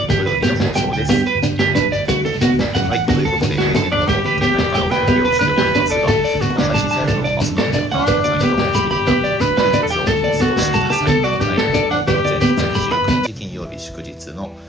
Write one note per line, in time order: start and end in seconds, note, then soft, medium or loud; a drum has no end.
0.02 high conga medium
0.09 0.29 G1 medium
0.09 0.21 G4 medium
0.09 muted steel-string acoustic guitar stroke medium
0.09 kick medium
0.09 closed hi-hat medium
0.09 muted conga medium
0.09 low conga medium
0.09 shekere medium
0.26 0.37 B4 medium
0.26 closed hi-hat soft
0.26 high conga medium
0.26 low conga soft
0.34 0.48 E1 medium
0.34 low conga medium
0.42 0.60 B3 medium
0.42 0.54 G4 medium
0.42 snare soft
0.42 closed hi-hat soft
0.42 muted conga medium
0.42 shekere medium
0.52 0.64 G1 loud
0.60 snare medium
0.60 closed hi-hat medium
0.60 high conga medium
0.60 low conga medium
0.75 0.89 B1 medium
0.75 0.87 G5 medium
0.75 muted steel-string acoustic guitar stroke medium
0.75 closed hi-hat soft
0.75 muted conga medium
0.75 shekere loud
0.83 high conga medium
0.83 low conga medium
0.93 1.06 D2 medium
0.93 1.04 G5 medium
0.93 closed hi-hat soft
1.08 1.22 G2 loud
1.08 1.26 B3 medium
1.08 1.21 G4 medium
1.08 kick medium
1.08 closed hi-hat medium
1.08 muted conga medium
1.08 high conga medium
1.08 low conga medium
1.08 shekere loud
1.18 shekere soft
1.26 1.38 B4 medium
1.26 closed hi-hat soft
1.26 low conga soft
1.34 1.41 G1 medium
1.34 low conga medium
1.43 1.60 D4 medium
1.43 closed hi-hat soft
1.43 high conga medium
1.43 low conga soft
1.43 shekere loud
1.51 1.70 G1 medium
1.59 1.70 G4 medium
1.59 snare medium
1.59 closed hi-hat medium
1.59 low conga medium
1.67 high conga medium
1.67 low conga soft
1.75 1.89 B1 medium
1.75 1.92 D4 medium
1.75 1.86 B4 medium
1.75 closed hi-hat medium
1.75 muted conga medium
1.75 shekere medium
1.84 low conga medium
1.92 1.99 G1 medium
1.92 2.03 D5 medium
1.92 closed hi-hat medium
1.92 low conga soft
1.92 shekere soft
2.00 high conga medium
2.08 2.28 D2 medium
2.08 2.26 A3 medium
2.08 2.20 F#4 medium
2.08 kick medium
2.08 closed hi-hat medium
2.08 muted conga medium
2.08 low conga medium
2.08 shekere medium
2.25 2.36 A4 medium
2.25 closed hi-hat soft
2.25 high conga medium
2.25 low conga soft
2.34 2.47 C2 medium
2.34 low conga medium
2.34 shekere soft
2.41 2.59 B3 medium
2.41 2.53 F#4 medium
2.41 closed hi-hat soft
2.41 muted conga medium
2.41 shekere loud
2.51 2.63 D2 medium
2.59 snare medium
2.59 closed hi-hat medium
2.59 high conga medium
2.59 low conga medium
2.75 2.88 F#2 medium
2.75 2.93 A3 medium
2.75 2.86 F#5 medium
2.75 closed hi-hat soft
2.75 muted conga medium
2.75 shekere medium
2.84 high conga medium
2.84 low conga medium
2.84 shekere soft
2.92 3.05 A1 medium
2.92 3.03 F#5 medium
2.92 closed hi-hat soft
3.08 3.21 D3 loud
3.08 3.25 B3 medium
3.08 3.20 F#4 medium
3.08 kick medium
3.08 closed hi-hat medium
3.08 muted conga medium
3.08 high conga medium
3.08 low conga medium
3.08 shekere medium
3.19 shekere soft
3.25 3.36 A4 medium
3.25 kick medium
3.25 closed hi-hat soft
3.25 low conga soft
3.33 3.40 D2 medium
3.33 low conga medium
3.33 shekere soft
3.41 3.59 D4 medium
3.41 closed hi-hat soft
3.41 muted conga medium
3.41 high conga medium
3.41 shekere medium
3.49 3.69 D2 medium
3.49 low conga soft
3.49 shekere soft
3.58 3.70 F#4 medium
3.58 snare soft
3.58 low conga medium
3.58 shekere soft
3.66 high conga medium
3.66 low conga soft
3.74 3.88 F#2 medium
3.74 3.92 D4 medium
3.74 3.87 A4 medium
3.74 mid tom medium
3.74 muted conga medium
3.74 shekere medium
3.83 low conga medium
3.83 shekere soft
3.91 3.98 G#1 medium
3.91 4.09 D4 medium
3.91 4.03 D5 medium
3.91 floor tom medium
3.99 high conga medium
3.99 shekere soft
4.08 4.21 G1 medium
4.08 4.25 A3 medium
4.08 4.40 G4 medium
4.08 4.20 G4 medium
4.08 kick medium
4.08 closed hi-hat medium
4.08 muted conga medium
4.08 low conga medium
4.08 shekere medium
4.24 4.37 B4 medium
4.24 closed hi-hat soft
4.24 high conga medium
4.33 4.46 D2 medium
4.33 low conga medium
4.41 4.59 B3 medium
4.41 4.92 G4 medium
4.41 4.53 G4 medium
4.41 closed hi-hat soft
4.41 shekere medium
4.49 muted conga medium
4.58 4.72 E1 medium
4.58 snare medium
4.58 closed hi-hat medium
4.58 high conga medium
4.58 low conga medium
4.74 4.88 E1 medium
4.74 4.93 A3 medium
4.74 4.86 G5 medium
4.74 closed hi-hat soft
4.74 shekere medium
4.83 high conga medium
4.90 5.38 B4 medium
4.90 5.03 G5 medium
4.90 snare soft
4.90 closed hi-hat soft
4.90 muted conga medium
4.90 low conga soft
5.01 5.07 G1 medium
5.07 5.25 B3 medium
5.07 5.19 G4 medium
5.07 kick medium
5.07 closed hi-hat medium
5.07 high conga medium
5.07 low conga medium
5.07 shekere medium
5.16 5.29 B1 medium
5.25 5.36 B4 medium
5.25 closed hi-hat soft
5.32 muted conga medium
5.32 low conga medium
5.39 5.48 D2 medium
5.39 5.58 D4 medium
5.39 5.87 B4 loud
5.39 closed hi-hat soft
5.39 high conga medium
5.39 shekere medium
5.50 low conga soft
5.57 5.71 B1 medium
5.57 5.69 G4 medium
5.57 snare medium
5.57 closed hi-hat medium
5.57 low conga medium
5.57 shekere soft
5.66 high conga medium
5.66 shekere soft
5.74 5.92 D4 medium
5.74 5.86 B4 medium
5.74 closed hi-hat soft
5.74 muted conga medium
5.74 shekere medium
5.83 5.96 E1 medium
5.83 low conga medium
5.89 6.06 A4 medium
5.89 6.03 D5 medium
5.89 closed hi-hat soft
5.89 low conga soft
6.00 6.06 C2 medium
6.00 high conga medium
6.00 shekere soft
6.07 6.21 D2 medium
6.07 6.25 A3 medium
6.07 6.42 A4 medium
6.07 6.19 A4 medium
6.07 kick medium
6.07 closed hi-hat medium
6.07 muted conga medium
6.07 low conga medium
6.07 shekere medium
6.24 6.36 D5 medium
6.24 closed hi-hat soft
6.34 6.46 D2 medium
6.34 low conga medium
6.41 6.58 B3 medium
6.41 6.59 F#4 medium
6.41 muted clean electric guitar stroke medium
6.41 closed hi-hat medium
6.41 shekere medium
6.50 muted conga medium
6.57 6.71 D2 medium
6.57 7.24 D4 medium
6.57 snare medium
6.57 closed hi-hat medium
6.57 high conga loud
6.57 low conga medium
6.74 6.88 C2 medium
6.74 6.91 A3 medium
6.74 6.86 A5 medium
6.74 closed hi-hat soft
6.74 shekere medium
6.83 high conga medium
6.83 low conga medium
6.91 7.02 A5 medium
6.91 snare soft
6.91 closed hi-hat soft
7.00 7.12 D3 medium
7.07 7.26 D4 medium
7.07 7.19 A4 medium
7.07 kick medium
7.07 closed hi-hat medium
7.07 high conga medium
7.07 low conga medium
7.07 shekere medium
7.17 7.42 C2 medium
7.24 7.36 D5 medium
7.24 closed hi-hat soft
7.33 low conga medium
7.41 7.59 D4 medium
7.41 closed hi-hat soft
7.41 high conga medium
7.41 shekere medium
7.50 7.56 F#2 medium
7.50 low conga soft
7.57 7.69 A4 medium
7.57 snare medium
7.57 closed hi-hat medium
7.57 low conga medium
7.57 shekere soft
7.65 7.79 C2 medium
7.65 high conga medium
7.65 shekere soft
7.73 7.93 D4 medium
7.73 7.86 D5 medium
7.73 closed hi-hat soft
7.73 muted conga medium
7.73 shekere medium
7.83 low conga medium
7.91 7.98 D2 medium
7.91 8.44 D4 medium
7.91 8.03 F#5 medium
7.91 closed hi-hat soft
7.91 low conga soft
7.99 high conga medium
7.99 shekere soft
8.07 8.21 G1 medium
8.07 8.26 A3 medium
8.07 8.19 B4 medium
8.07 kick medium
8.07 closed hi-hat medium
8.07 muted conga medium
8.07 low conga medium
8.07 shekere medium
8.24 8.35 D5 medium
8.24 closed hi-hat soft
8.24 high conga medium
8.32 8.46 D2 medium
8.32 low conga medium
8.40 8.60 B3 medium
8.40 8.91 G4 medium
8.40 8.52 B4 medium
8.40 closed hi-hat soft
8.40 shekere medium
8.49 muted conga medium
8.58 8.70 E1 medium
8.58 snare medium
8.58 closed hi-hat medium
8.58 high conga medium
8.58 low conga medium
8.74 8.88 E1 medium
8.74 8.92 A3 medium
8.74 8.86 B5 medium
8.74 closed hi-hat soft
8.74 shekere medium
8.83 high conga medium
8.83 low conga medium
8.91 9.42 G4 medium
8.91 9.02 B5 medium
8.91 closed hi-hat soft
8.91 muted conga medium
8.91 low conga soft
9.00 9.06 G1 medium
9.07 9.25 B3 medium
9.07 9.19 B4 medium
9.07 kick medium
9.07 closed hi-hat medium
9.07 high conga medium
9.07 low conga medium
9.07 shekere medium
9.17 9.29 B1 medium
9.24 9.35 D5 medium
9.24 closed hi-hat soft
9.32 low conga medium
9.40 9.47 D2 medium
9.40 9.58 D4 medium
9.40 9.57 B4 medium
9.40 closed hi-hat soft
9.40 high conga medium
9.40 shekere medium
9.48 low conga soft
9.57 9.70 B1 medium
9.57 9.69 B4 medium
9.57 9.82 B4 loud
9.57 snare medium
9.57 closed hi-hat medium
9.57 low conga medium
9.57 shekere soft
9.65 high conga medium
9.65 shekere soft
9.73 9.91 D4 medium
9.73 9.85 D5 medium
9.73 closed hi-hat soft
9.73 muted conga medium
9.73 shekere medium
9.82 9.96 E1 medium
9.82 9.86 A4 medium
9.82 low conga medium
9.90 10.09 G4 medium
9.90 10.02 G5 medium
9.90 closed hi-hat medium
9.90 low conga soft
9.99 10.06 B1 medium
9.99 high conga medium
9.99 shekere soft
10.07 10.20 D2 medium
10.07 10.24 A3 medium
10.07 10.18 A4 medium
10.07 10.42 A4 medium
10.07 kick medium
10.07 closed hi-hat medium
10.07 muted conga medium
10.07 low conga medium
10.07 shekere medium
10.16 shekere soft
10.23 10.35 D5 medium
10.23 closed hi-hat soft
10.23 high conga medium
10.23 low conga soft
10.32 10.46 D2 medium
10.32 low conga medium
10.40 10.57 B3 medium
10.40 10.91 F#4 medium
10.40 10.52 A4 medium
10.40 closed hi-hat soft
10.40 shekere medium
10.48 muted conga medium
10.56 10.70 D2 medium
10.56 snare medium
10.56 closed hi-hat medium
10.56 high conga medium
10.56 low conga medium
10.56 shekere soft
10.74 10.87 C2 medium
10.74 10.92 A3 medium
10.74 10.85 A5 medium
10.74 closed hi-hat soft
10.74 shekere medium
10.82 high conga medium
10.82 low conga medium
10.90 11.07 G4 medium
10.90 11.02 A5 medium
10.90 closed hi-hat soft
10.90 muted conga medium
10.90 low conga soft
11.00 11.12 D3 medium
11.00 shekere soft
11.06 11.24 B3 medium
11.06 11.18 A4 medium
11.06 11.26 A4 medium
11.06 kick medium
11.06 closed hi-hat medium
11.06 high conga medium
11.06 low conga medium
11.06 shekere medium
11.16 11.41 C2 medium
11.16 low conga soft
11.24 11.42 F#4 medium
11.24 11.35 D5 medium
11.24 closed hi-hat soft
11.24 shekere soft
11.33 muted conga medium
11.33 low conga medium
11.33 shekere soft
11.40 11.58 D4 medium
11.40 11.57 G4 medium
11.40 closed hi-hat soft
11.40 high conga medium
11.40 shekere medium
11.50 11.56 F#2 medium
11.57 11.69 A4 medium
11.57 11.89 A4 medium
11.57 snare medium
11.57 closed hi-hat medium
11.57 low conga medium
11.66 11.79 C2 medium
11.66 high conga medium
11.66 low conga soft
11.73 11.90 D4 medium
11.73 11.85 D5 medium
11.73 kick medium
11.73 closed hi-hat soft
11.73 muted conga medium
11.73 low conga soft
11.73 shekere medium
11.84 low conga medium
11.90 11.98 A1 medium
11.90 11.98 D4 medium
11.90 12.02 F#5 medium
11.90 closed hi-hat soft
12.00 high conga medium
12.07 12.21 G1 medium
12.07 12.25 A3 medium
12.07 12.38 G4 medium
12.07 12.19 B4 medium
12.07 kick medium
12.07 closed hi-hat medium
12.07 muted conga medium
12.07 low conga medium
12.07 shekere medium
12.24 12.36 D5 medium
12.24 closed hi-hat soft
12.24 high conga medium
12.33 12.46 D2 medium
12.33 low conga medium
12.41 12.59 B3 medium
12.41 12.93 G4 medium
12.41 12.53 B4 medium
12.41 closed hi-hat medium
12.41 shekere medium
12.49 muted conga medium
12.57 12.71 E1 medium
12.57 snare medium
12.57 closed hi-hat medium
12.57 high conga medium
12.57 low conga medium
12.74 12.87 E1 medium
12.74 12.92 A3 medium
12.74 12.86 B5 medium
12.74 closed hi-hat soft
12.74 shekere medium
12.83 high conga medium
12.83 low conga medium
12.91 13.27 B4 medium
12.91 13.03 B5 medium
12.91 closed hi-hat soft
12.91 muted conga medium
12.91 low conga soft
13.00 13.06 G1 medium
13.08 13.25 B3 medium
13.08 13.20 B4 medium
13.08 kick medium
13.08 closed hi-hat medium
13.08 high conga medium
13.08 low conga medium
13.08 shekere medium
13.17 13.27 B1 medium